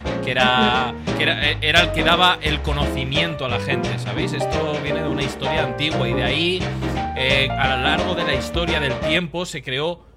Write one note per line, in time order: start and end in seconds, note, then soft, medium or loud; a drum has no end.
0.04 0.38 A#1 medium
0.04 0.24 F3 medium
0.04 0.25 G#3 medium
0.04 0.25 C4 medium
0.04 0.25 C#4 medium
0.04 brush sweep soft
0.04 kick soft
0.04 snare soft
0.38 0.72 C#2 medium
0.38 0.71 D#5 medium
0.38 kick soft
0.38 snare medium
0.38 hi-hat pedal medium
0.60 snare soft
0.70 1.06 D#2 medium
0.70 0.73 A4 soft
0.70 0.95 A#4 medium
0.70 brush sweep soft
0.70 kick soft
0.70 snare soft
1.07 1.41 A#1 medium
1.07 1.27 E3 medium
1.07 1.27 G3 medium
1.07 1.28 A#3 medium
1.07 1.28 C#4 medium
1.07 kick soft
1.07 snare medium
1.07 hi-hat pedal medium
1.42 1.75 G#1 medium
1.42 brush sweep soft
1.42 kick soft
1.42 snare soft
1.76 2.10 F#1 medium
1.76 2.09 D#5 medium
1.76 kick soft
1.76 snare medium
1.76 hi-hat pedal soft
1.98 2.10 F#3 medium
1.98 2.10 A#3 medium
1.98 2.10 B3 medium
1.98 2.10 D#4 medium
1.98 snare soft
2.11 2.44 G#1 medium
2.11 2.32 B4 medium
2.11 brush sweep soft
2.11 kick soft
2.11 snare soft
2.45 2.79 C#2 medium
2.45 kick soft
2.45 snare medium
2.45 hi-hat pedal soft
2.67 kick soft
2.67 snare soft
2.80 3.13 D2 medium
2.80 3.00 F3 medium
2.80 3.00 G#3 soft
2.80 3.00 C4 soft
2.80 3.01 E4 medium
2.80 brush sweep soft
2.80 kick soft
2.80 snare soft
3.14 3.35 F2 medium
3.14 3.48 D5 medium
3.14 kick soft
3.14 snare medium
3.14 hi-hat pedal medium
3.36 muted upright bass stroke soft
3.49 3.82 G2 medium
3.49 3.64 B4 medium
3.49 brush sweep soft
3.49 kick soft
3.49 snare soft
3.70 3.82 F3 medium
3.70 3.82 G3 medium
3.70 3.82 B3 medium
3.70 3.83 F4 medium
3.83 4.17 B2 medium
3.83 kick soft
3.83 snare medium
3.83 hi-hat pedal soft
4.05 snare soft
4.16 4.51 C3 medium
4.16 4.37 D#3 medium
4.16 4.37 G3 soft
4.16 4.37 A#3 soft
4.16 4.37 D4 medium
4.16 brush sweep soft
4.16 kick soft
4.16 snare soft
4.40 4.53 G4 medium
4.40 4.52 D5 medium
4.40 4.52 D#5 medium
4.40 4.52 G5 medium
4.51 4.85 F2 medium
4.51 4.86 D#4 medium
4.51 4.86 C5 medium
4.51 4.86 D#5 medium
4.51 kick soft
4.51 snare soft
4.51 hi-hat pedal medium
4.56 4.86 A#4 medium
4.73 snare medium
4.85 5.20 D#2 medium
4.85 brush sweep soft
4.85 kick soft
4.85 snare soft
4.90 5.08 D4 medium
4.90 5.41 G4 medium
4.90 5.41 A#4 medium
4.90 5.41 D5 medium
5.08 5.20 D#3 medium
5.08 5.20 G3 soft
5.08 5.20 A#3 soft
5.08 5.21 D4 medium
5.21 5.55 D2 medium
5.21 kick soft
5.21 snare medium
5.21 hi-hat pedal medium
5.42 5.57 A#4 medium
5.42 5.57 D#5 medium
5.42 5.56 G5 medium
5.42 5.57 A#5 medium
5.42 snare soft
5.55 5.89 A#1 medium
5.55 5.89 G4 medium
5.55 5.89 C5 medium
5.55 5.89 D5 medium
5.55 5.89 G5 medium
5.55 brush sweep soft
5.55 kick soft
5.55 snare soft
5.90 6.24 C2 medium
5.90 6.45 F4 medium
5.90 6.45 C5 medium
5.90 6.44 D5 medium
5.90 6.44 F5 medium
5.90 kick soft
5.90 snare medium
5.90 hi-hat pedal medium
6.11 6.23 G3 medium
6.11 6.24 G#3 medium
6.11 6.24 C4 medium
6.11 6.24 D4 medium
6.25 6.58 G#1 medium
6.25 brush sweep soft
6.25 kick soft
6.25 snare soft
6.60 6.93 C2 medium
6.60 kick soft
6.60 snare medium
6.60 hi-hat pedal medium
6.81 6.93 F3 medium
6.81 6.93 G3 medium
6.81 6.94 A#3 medium
6.81 6.94 D#4 medium
6.81 snare soft
6.94 7.28 D#2 medium
6.94 7.17 G5 medium
6.94 brush sweep soft
6.94 kick soft
6.94 snare soft
7.17 7.29 A#4 medium
7.29 7.62 A#1 medium
7.29 7.51 D5 medium
7.29 kick soft
7.29 snare medium
7.29 hi-hat pedal medium
7.50 7.63 F5 medium
7.63 7.97 D2 medium
7.63 7.84 G5 loud
7.63 brush sweep soft
7.63 kick soft
7.63 snare soft
7.84 8.30 F3 medium
7.84 8.30 G3 medium
7.84 8.30 A#3 medium
7.84 8.30 D4 medium
7.84 7.97 F5 medium
7.97 8.18 F2 medium
7.97 8.19 D#5 medium
7.97 kick soft
7.97 snare medium
7.97 hi-hat pedal medium
8.19 8.32 C5 medium
8.19 muted upright bass stroke soft
8.19 snare soft
8.32 8.66 D#2 medium
8.32 8.54 D5 medium
8.32 brush sweep soft
8.32 kick soft
8.32 snare soft
8.54 8.67 F4 medium
8.54 kick soft
8.67 9.01 D2 medium
8.67 8.89 A#4 medium
8.67 kick soft
8.67 snare medium
8.67 hi-hat pedal soft
8.89 9.02 D5 medium
8.89 snare soft
9.01 9.17 D#2 medium
9.01 9.16 D#5 medium
9.01 brush sweep soft
9.01 kick soft
9.01 snare soft